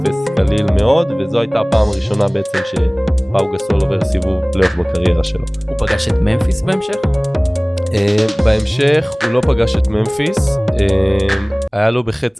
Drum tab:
CC |------------------------------------------------|x-----------------------------------------------|------------------------------------------------|------------------------------------------------|
HH |x-----x-----x--x-----x--------------------------|x-----x-----x-x-x----x--------x-----------x-----|x-----x-----x--------x--x--------x-----------x--|x-----x-----x-x-x----x--------x-----------x-----|
CP |------------------------------------------------|------------------------x-----------------------|------------------------------------x-----------|------------------------x-----------------------|
SD |------r-----------------------------------------|------------------------------------------------|------------------------------------------------|------------------------------------------------|
BD |---------o--------o-----------------------------|o-----------------------------o--------o--------|---------o--------o-----------------------------|o-----------------------------o--------o--------|

CC |------------------------------------------------|x-----------------------------------------------|------------------------------------------------|
HH |x-----x-----x--x-----x--x--------x-----------x--|------x-----x-x-x----x--------x-----------x-----|x-----x-----x--------x--x--------x-----------x--|
CP |------------------------------------------------|------------------------x-----------------------|------------------------------------x-----------|
SD |------------------------------------o--o--o--o--|------------------------------------------------|------------------------------------------------|
BD |---------o--------o-----------------------------|o-----------------------------o--------o--------|---------o--------o-----------------------------|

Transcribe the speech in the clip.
קליל מאוד, וזו הייתה הפעם הראשונה בעצם שפאו גסול עובר סיבוב פלייאוף בקריירה שלו. הוא פגש את ממפיס בהמשך? אה, בהמשך הוא לא פגש את ממפיס, אה, היה לו בחצ...